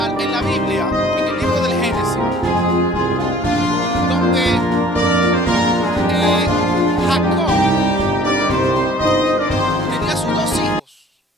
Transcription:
Already playing: tuba G1, euphonium G3, trombone section G3 D#4, woodwind section D#4, trumpet section G4, flute section G5
0.14 french horn section C4 D#4 G4, euphonium D4, woodwind section A#4, trumpet section D5, flute section D6
0.28 snare
0.40 tuba C2, euphonium C4, woodwind section G4, trumpet section C5, flute section C6, concert bass drum, snare
0.53 snare
0.66 french horn section C4 D#4 G4, snare
0.91 tuba G1, euphonium D#4, woodwind section C5, trumpet section D#5, flute section D#6, concert bass drum
1.16 french horn section C4 D#4 G4, snare
1.28 euphonium D4, woodwind section A#4, trumpet section D5, flute section D6
1.40 tuba F2, trombone section G#3 C4, euphonium C4, woodwind section G#4, trumpet section C5, flute section C6, concert bass drum, snare
1.68 french horn section G#3 C4 F4
1.78 euphonium A#3, woodwind section G4, trumpet section A#4, flute section A#5
1.91 tuba C2, euphonium G#3, woodwind section F4, trumpet section G#4, flute section G#5, concert bass drum, snare
2.17 french horn section G#3 C4 F4, euphonium A#3, woodwind section G4, trumpet section A#4, flute section A#5
2.31 snare
2.41 tuba F2, euphonium G#3, woodwind section F4, trumpet section G#4, flute section G#5, concert bass drum, snare
2.56 snare
2.68 french horn section G#3 C4 F4, snare
2.92 tuba C2, euphonium G#3, woodwind section F4, trumpet section G#4, flute section G#5, concert bass drum
3.17 euphonium F3, french horn section G#3 C4 F4, woodwind section D4, trumpet section F4, flute section F5, snare
3.42 tuba A#1, euphonium F3, trombone section A#3 D4, woodwind section D4, trumpet section F4, flute section F5, concert bass drum, snare, crash
3.71 french horn section A#3 D4 F4
3.95 tuba F2, concert bass drum, snare
4.19 french horn section A#3 D4 F4, euphonium C4, woodwind section G#4, trumpet section C5, flute section C6
4.32 snare
4.44 tuba A#1, euphonium A#3, woodwind section F4, trumpet section A#4, flute section A#5, concert bass drum, snare
4.58 snare
4.70 french horn section A#3 D4 F4, snare
4.94 tuba F2, euphonium D4, woodwind section A#4, trumpet section D5, flute section D6, concert bass drum
5.21 french horn section A#3 D4 F4, snare
5.33 euphonium C4, woodwind section G#4, trumpet section C5, flute section C6
5.46 tuba A#1, trombone section G#3 D4, euphonium A#3, woodwind section F4, trumpet section A#4, flute section A#5, concert bass drum, snare
5.70 french horn section G#3 D4 F4
5.83 euphonium G#3, woodwind section F4, trumpet section G#4, flute section G#5
5.96 tuba F2, euphonium G3, woodwind section D#4, trumpet section G4, flute section G5, concert bass drum, snare
6.21 euphonium G#3, french horn section G#3 D4 F4, woodwind section F4, trumpet section G#4, flute section G#5
6.34 snare
6.46 tuba A#1, euphonium F3, woodwind section D4, trumpet section F4, flute section F5, concert bass drum, snare
6.73 french horn section G#3 D4 F4
6.96 tuba F2, euphonium G#3, woodwind section F4, trumpet section G#4, flute section G#5, concert bass drum, snare
7.22 euphonium G3, french horn section G#3 D4 F4, woodwind section D#4, trumpet section G4, flute section G5
7.46 tuba C2, euphonium G3, trombone section G3 D#4, woodwind section D#4, trumpet section G4, flute section G5, concert bass drum, snare, crash
7.73 french horn section G3 C4 D#4
7.99 tuba G1, concert bass drum, snare
8.23 french horn section G3 C4 D#4, euphonium D4, woodwind section A#4, trumpet section D5, flute section D6
8.37 snare
8.49 tuba C2, euphonium C4, woodwind section G4, trumpet section C5, flute section C6, concert bass drum, snare
8.62 snare
8.75 french horn section G3 C4 D#4, snare
8.99 tuba G1, euphonium D#4, woodwind section C5, trumpet section D#5, flute section D#6, concert bass drum
9.25 french horn section G3 C4 D#4, snare
9.37 euphonium D4, woodwind section A#4, trumpet section D5, flute section D6
9.49 tuba G#1, trombone section F3 D#4, euphonium C4, woodwind section G#4, trumpet section C5, flute section C6, concert bass drum, snare
9.77 french horn section F3 C4 D#4
9.88 euphonium A#3, woodwind section G4, trumpet section A#4, flute section A#5
10.00 tuba G#1, euphonium G#3, woodwind section F4, trumpet section G#4, flute section G#5, concert bass drum, snare
10.24 french horn section F3 C4 D#4, euphonium A#3, woodwind section G4, trumpet section A#4, flute section A#5
10.38 snare
10.51 tuba G#1, euphonium G#3, woodwind section F4, trumpet section G#4, flute section G#5, concert bass drum, snare
10.64 snare

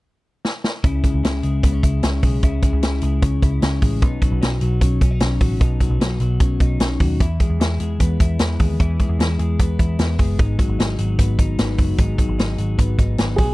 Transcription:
0.45 snare
0.64 snare
0.84 picked electric bass C#2, clean electric guitar C#3 E4, kick, closed hi-hat
1.04 clean electric guitar G#3, kick, closed hi-hat
1.14 picked electric bass C#2
1.24 picked electric bass C#2, clean electric guitar E4, snare, closed hi-hat
1.43 picked electric bass C#2, clean electric guitar G#3, closed hi-hat
1.63 picked electric bass C#2, clean electric guitar B3, kick, closed hi-hat
1.73 clean electric guitar C#4
1.83 picked electric bass C#2, clean electric guitar E4, kick, closed hi-hat
2.03 picked electric bass C#2, clean electric guitar C#4, snare, closed hi-hat
2.22 picked electric bass B1, clean electric guitar G#3, kick, open hi-hat
2.43 picked electric bass C#2, clean electric guitar C#3 E4, kick, closed hi-hat
2.63 clean electric guitar G#3, kick, closed hi-hat
2.73 picked electric bass C#2
2.83 clean electric guitar E4, snare, closed hi-hat
3.01 picked electric bass C#2, clean electric guitar G#3, closed hi-hat
3.22 picked electric bass C#2, clean electric guitar C#4, kick, closed hi-hat
3.42 picked electric bass C#2, clean electric guitar E4, kick, closed hi-hat
3.62 picked electric bass C#2, clean electric guitar C#4, snare, closed hi-hat
3.82 picked electric bass A1, clean electric guitar G#3, kick, open hi-hat
4.02 picked electric bass B1, clean electric guitar B2 D#4, kick, closed hi-hat
4.22 clean electric guitar F#3, kick, closed hi-hat
4.32 picked electric bass B1
4.42 picked electric bass B1, clean electric guitar C#4, snare, closed hi-hat
4.52 clean electric guitar D#4
4.61 picked electric bass B1, clean electric guitar F#3, closed hi-hat
4.81 picked electric bass B1, clean electric guitar C#4, kick, closed hi-hat
5.01 picked electric bass B1, clean electric guitar C#4, kick, closed hi-hat
5.11 clean electric guitar D#4
5.20 picked electric bass B1, clean electric guitar C#4, snare, closed hi-hat
5.40 picked electric bass A1, clean electric guitar F#3, kick, open hi-hat
5.61 picked electric bass B1, clean electric guitar B2 D#4, kick, closed hi-hat
5.80 clean electric guitar F#3, kick, closed hi-hat
5.90 picked electric bass B1
6.00 picked electric bass B1, clean electric guitar C#4, snare, closed hi-hat
6.10 clean electric guitar D#4
6.20 picked electric bass B1, clean electric guitar F#3, closed hi-hat
6.40 picked electric bass B1, clean electric guitar C#4, kick, closed hi-hat
6.60 picked electric bass B1, clean electric guitar D#4, kick, closed hi-hat
6.80 picked electric bass B1, clean electric guitar C#4, snare, closed hi-hat
7.00 picked electric bass D#2, clean electric guitar F#3, kick, open hi-hat
7.20 picked electric bass E2, clean electric guitar E3 E4, kick, closed hi-hat
7.40 clean electric guitar G#3, kick, closed hi-hat
7.50 picked electric bass E2
7.60 picked electric bass E2, clean electric guitar E4, snare, closed hi-hat
7.80 picked electric bass E2, clean electric guitar G#3, closed hi-hat
8.00 picked electric bass E2, clean electric guitar B3, kick, closed hi-hat
8.20 picked electric bass E2, clean electric guitar E4, kick, closed hi-hat
8.39 picked electric bass E2, clean electric guitar B3, snare, closed hi-hat
8.59 picked electric bass D#2, clean electric guitar G#3, kick, open hi-hat
8.80 picked electric bass E2, clean electric guitar E3 E4, kick, closed hi-hat
9.00 clean electric guitar G#3, kick, closed hi-hat
9.09 picked electric bass E2
9.19 picked electric bass E2, clean electric guitar E4, snare, closed hi-hat
9.39 picked electric bass E2, clean electric guitar G#3, closed hi-hat
9.59 picked electric bass E2, clean electric guitar B3, kick, closed hi-hat
9.79 picked electric bass E2, clean electric guitar E4, kick, closed hi-hat
9.99 picked electric bass E2, clean electric guitar B3, snare, closed hi-hat
10.18 picked electric bass F#1, clean electric guitar G#3, kick, open hi-hat
10.39 picked electric bass G#1, clean electric guitar G#2 D#4, kick, closed hi-hat
10.59 clean electric guitar F#3, kick, closed hi-hat
10.69 picked electric bass G#1
10.79 picked electric bass G#1, clean electric guitar D#4, snare, closed hi-hat
10.98 picked electric bass G#1, clean electric guitar F#3, closed hi-hat
11.19 picked electric bass G#1, clean electric guitar B3, kick, closed hi-hat
11.39 picked electric bass G#1, clean electric guitar D#4, kick, closed hi-hat
11.59 picked electric bass G#1, clean electric guitar B3, snare, closed hi-hat
11.78 picked electric bass F#1, clean electric guitar F#3, kick, open hi-hat
11.98 picked electric bass G#1, clean electric guitar G#2 D#4, kick, closed hi-hat
12.18 clean electric guitar F#3, kick, closed hi-hat
12.29 picked electric bass G#1
12.38 picked electric bass G#1, clean electric guitar D#4, snare, closed hi-hat
12.58 picked electric bass G#1, clean electric guitar F#3, closed hi-hat
12.78 picked electric bass G#1, clean electric guitar B3, kick, closed hi-hat
12.98 picked electric bass G#1, clean electric guitar D#4, kick, closed hi-hat
13.18 picked electric bass G#1, clean electric guitar B3, snare, closed hi-hat
13.36 picked electric bass B1, clean electric guitar F#3, upright piano G#4, kick, open hi-hat

